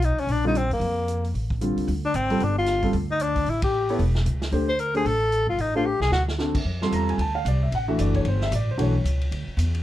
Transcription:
Already playing: upright bass B1
0.02 tenor saxophone D#4, closed hi-hat
0.18 tenor saxophone C#4, open hi-hat
0.27 upright bass A#1, tenor saxophone D4, open hi-hat
0.44 grand piano D3 G3 C4 F4, tenor saxophone D#4
0.55 tenor saxophone C4, closed hi-hat
0.70 upright bass F2, tenor saxophone A#3, open hi-hat
0.80 upright bass F2, open hi-hat
1.08 closed hi-hat
1.24 open hi-hat
1.34 upright bass A1, open hi-hat
1.50 kick
1.61 grand piano D3 G3 C4 F4, closed hi-hat
1.77 upright bass C#2, open hi-hat
1.88 upright bass D2, open hi-hat
2.05 tenor saxophone D4
2.14 upright bass G#1, tenor saxophone C4, closed hi-hat
2.30 grand piano G3 C4 F4 A4, open hi-hat
2.40 upright bass G1, tenor saxophone D4, open hi-hat
2.58 tenor saxophone F4
2.66 snare, closed hi-hat
2.82 grand piano G3 C4 F4 A4, kick, open hi-hat
2.93 upright bass D2, open hi-hat
3.11 tenor saxophone D#4
3.20 tenor saxophone D4, closed hi-hat
3.36 kick, open hi-hat
3.46 upright bass A1, tenor saxophone E4, open hi-hat
3.62 tenor saxophone G4, kick, ride
3.89 grand piano B3 E4 A4 C#5, open hi-hat
3.99 upright bass E1, open hi-hat
4.15 snare
4.26 upright bass C#2, closed hi-hat
4.42 snare, open hi-hat
4.52 upright bass D2, grand piano A3 D4 G4 C5, open hi-hat
4.69 tenor saxophone C5
4.79 tenor saxophone A#4, closed hi-hat
4.94 grand piano A3 D4 G4 C5, tenor saxophone G#4, open hi-hat
5.04 upright bass A1, tenor saxophone A4, open hi-hat
5.32 closed hi-hat
5.47 upright bass G1, tenor saxophone F4
5.57 upright bass A1, tenor saxophone D#4, open hi-hat
5.75 grand piano A3 D4 G4 C5, tenor saxophone F4
5.86 tenor saxophone G4
6.00 upright bass C2, tenor saxophone G#4, snare
6.11 upright bass D2, tenor saxophone F#4, snare
6.28 snare
6.38 grand piano C4 D4 F#4 A4, snare
6.55 kick, crash
6.65 upright bass F2
6.82 grand piano G3 C4 F4 A4 C6, snare
6.92 upright bass E2, grand piano A#5, hi-hat pedal, ride
7.09 grand piano G#5, ride
7.18 upright bass D2, grand piano A5, ride
7.35 grand piano F5
7.45 upright bass C2, grand piano D5, hi-hat pedal, ride
7.63 grand piano E5
7.72 upright bass A1, grand piano F#5, ride
7.88 grand piano E3 A3 D4 F#4 E5
7.98 upright bass F#1, grand piano D5, hi-hat pedal, ride
8.14 grand piano C#5, kick, ride
8.25 upright bass G1, grand piano C5, ride
8.41 grand piano E5, snare
8.51 upright bass A1, grand piano D5, hi-hat pedal, ride
8.71 grand piano C5
8.77 upright bass B1, grand piano E3 A3 D4 F#4 C#5, ride
9.04 upright bass C#2, hi-hat pedal, ride
9.21 ride
9.31 upright bass D2, ride
9.48 muted upright bass stroke
9.57 upright bass E2, hi-hat pedal, ride
9.74 ride

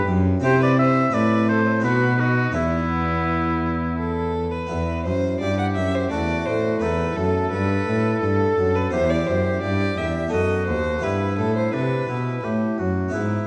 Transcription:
Already playing: harpsichord E4
0.07 cello F#2, harpsichord F#2
0.40 cello C3, harpsichord C3 C4 E4, violin G4
0.44 oboe C5
0.61 violin B4, oboe D5
0.79 violin C5, oboe E5
1.10 cello A2, harpsichord A2 C4 E4, oboe D5
1.14 violin B4
1.49 violin A4, oboe C5
1.80 harpsichord B2 B3 D#4, cello B2, violin F#4
1.84 oboe B4
2.19 violin D#4, oboe F#4
2.51 harpsichord E2 B3 E4, cello E2, violin B3, oboe E4
3.98 violin A4
4.52 violin B4
4.67 harpsichord E2 B3 E4, cello E2
5.05 cello F#2, harpsichord F#2, violin C5
5.41 harpsichord G2, cello G2, oboe G4, violin D5
5.59 violin F#5
5.76 cello F#2, harpsichord F#2, violin E5
5.95 violin C5
6.10 cello E2, harpsichord E2 A3 D4, oboe F#4, violin D5
6.46 cello A2, harpsichord A2, violin C5
6.80 cello E2, harpsichord E2 A3 D#4, oboe A4, violin B4
7.17 cello F#2, harpsichord F#2, violin A4
7.52 cello G2, harpsichord G2, violin B4
7.88 harpsichord A2, cello A2
8.22 harpsichord G2, cello G2, violin A4
8.58 harpsichord F#2, cello F#2
8.75 violin B4
8.91 harpsichord E2 B3 E4, cello E2, oboe G4, violin C5
9.10 violin D5
9.27 harpsichord F#2, cello F#2, violin C5
9.62 harpsichord G2, cello G2, violin D5
9.98 harpsichord E2, cello E2, violin E5
10.28 harpsichord B3 A4
10.33 harpsichord F#2, cello F#2, oboe F#4, violin D#5
10.67 harpsichord D#2, cello D#2, violin C5
10.99 harpsichord B3 E4 G4
11.03 harpsichord G2, cello G2, oboe E4, violin B4
11.38 harpsichord A2, cello A2, violin A4
11.57 violin C5
11.73 harpsichord C3, cello C3, oboe D4, violin B4
12.08 harpsichord B2, cello B2, oboe E4
12.43 harpsichord A2, cello A2, oboe G4
12.78 harpsichord F#2, cello F#2, oboe F#4
13.08 harpsichord B3 E4 B4
13.13 harpsichord G#2, cello G#2, oboe E4

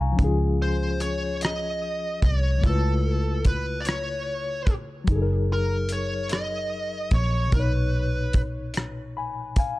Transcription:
Already playing: fingered electric bass C2, analog synth pad D#3 F3 D#4, reed electric piano C4 C#4 F4 D#5 A#5 C#6
0.00 reed electric piano F5 G#5
0.12 reed electric piano F3 C#4
0.19 fingered electric bass C#2, reed electric piano D#4, kick, closed hi-hat
0.24 reed electric piano F4 G#4
0.62 lead electric guitar C5
1.00 lead electric guitar C#5, closed hi-hat
1.41 lead electric guitar D#5, cross-stick, closed hi-hat
2.22 fingered electric bass C2, lead electric guitar C#5, kick, closed hi-hat
2.58 reed electric piano C#3 A3
2.63 fingered electric bass C#2, reed electric piano E4 F4, lead electric guitar A4, kick, closed hi-hat
2.69 reed electric piano B4
3.45 lead electric guitar B4, kick, closed hi-hat
3.80 lead electric guitar D5
3.85 lead electric guitar C#5, cross-stick, closed hi-hat
4.67 kick, closed hi-hat
5.04 fingered electric bass F#1, reed electric piano F#3 D#4, kick, closed hi-hat
5.12 reed electric piano G#4
5.16 reed electric piano A4
5.22 reed electric piano A#4
5.53 lead electric guitar A#4
5.89 lead electric guitar C#5, closed hi-hat
6.29 lead electric guitar D#5, cross-stick, closed hi-hat
7.11 fingered electric bass A#1, lead electric guitar C#5, kick, closed hi-hat
7.48 reed electric piano A#2 B2, closed hi-hat
7.52 fingered electric bass B1, reed electric piano D#4, lead electric guitar B4, kick
7.59 reed electric piano C#5
8.33 kick, closed hi-hat
8.74 cross-stick, closed hi-hat
9.17 reed electric piano G#5 B5
9.56 reed electric piano F5 G#5, kick, closed hi-hat

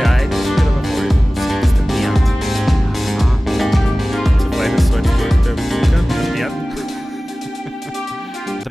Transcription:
Already playing: trumpet section F4
0.05 picked electric bass G1, kick, closed hi-hat
0.18 tine electric piano G3 A#3 D4 F4 G4, closed hi-hat
0.30 picked electric bass G2, tine electric piano G3 A#3 D4 F4 G4, open hi-hat
0.44 picked electric bass G2, trumpet section D4, closed hi-hat
0.57 picked electric bass G1, kick, snare, closed hi-hat
0.84 picked electric bass G2, open hi-hat
0.96 picked electric bass G2, closed hi-hat
1.10 picked electric bass G1, kick, closed hi-hat
1.36 picked electric bass G2, trumpet section D4, open hi-hat
1.50 picked electric bass G2, closed hi-hat
1.63 picked electric bass G1, kick, snare, closed hi-hat
1.76 closed hi-hat
1.88 picked electric bass G#2, tine electric piano G#3 A#3 C4 D#4 G4, open hi-hat
2.02 picked electric bass G#2, trumpet section C4, closed hi-hat
2.16 picked electric bass G#1, kick, closed hi-hat
2.27 closed hi-hat
2.41 picked electric bass G#2, open hi-hat
2.55 picked electric bass G#2, closed hi-hat
2.68 picked electric bass G#1, kick, snare, closed hi-hat
2.94 picked electric bass G#2, open hi-hat
3.07 picked electric bass G#2, closed hi-hat
3.19 picked electric bass G#1, kick, closed hi-hat
3.46 picked electric bass G#2, tine electric piano G#3 A#3 C4 D#4 G4, open hi-hat
3.59 picked electric bass G#2, tine electric piano G#3 A#3 C4 D#4 G4, closed hi-hat
3.72 picked electric bass G#1, trumpet section G4, kick, snare, closed hi-hat
3.86 closed hi-hat
3.99 picked electric bass G#2, open hi-hat
4.12 picked electric bass G#2, trumpet section F4, closed hi-hat
4.25 picked electric bass A#1, kick, closed hi-hat
4.38 tine electric piano G#3 C4 D4 F4 G4, closed hi-hat
4.51 picked electric bass A#2, tine electric piano G#3 C4 D4 F4 G4, open hi-hat
4.65 picked electric bass A#2, closed hi-hat
4.78 picked electric bass A#1, kick, snare, closed hi-hat
4.91 closed hi-hat
5.04 picked electric bass A#2, trumpet section F4, kick, open hi-hat
5.18 picked electric bass A#2, trumpet section G4, closed hi-hat
5.31 picked electric bass A#1, kick, closed hi-hat
5.43 closed hi-hat
5.57 picked electric bass A#2, tine electric piano G#3 C4 D4 F4 A#4, open hi-hat
5.70 picked electric bass A#2, tine electric piano G#3 C4 D4 F4 G4, closed hi-hat
5.83 picked electric bass A#1, kick, snare, closed hi-hat
5.96 closed hi-hat, high tom
6.09 picked electric bass A#2, tine electric piano D#3 A#3 C4 D4 F4, trumpet section F4, snare, open hi-hat
6.23 picked electric bass A#2, snare, closed hi-hat
6.36 tine electric piano A#3 C4 D4 D#4 G4, string section G4 G5, closed hi-hat
6.49 closed hi-hat
6.77 closed hi-hat
6.88 closed hi-hat
7.28 closed hi-hat
7.41 closed hi-hat
7.55 closed hi-hat
7.82 closed hi-hat
7.94 trumpet section G4, closed hi-hat
8.07 closed hi-hat
8.33 trumpet section F4, closed hi-hat
8.46 tine electric piano G3 A#3 D4 F4 G4, closed hi-hat

